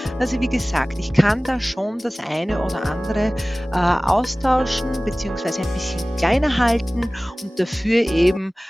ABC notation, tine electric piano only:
X:1
M:4/4
L:1/8
Q:"Swing 16ths" 1/4=86
K:Bdor
V:1 name="Tine electric piano"
[B,EGAc]6- [B,EGAc] [B,EGAc] | [B,EGAc]4- [B,EGAc] [B,EGAc]2 [B,EGAc] | [B,DFGc]6- [B,DFGc] [B,DFGc] |]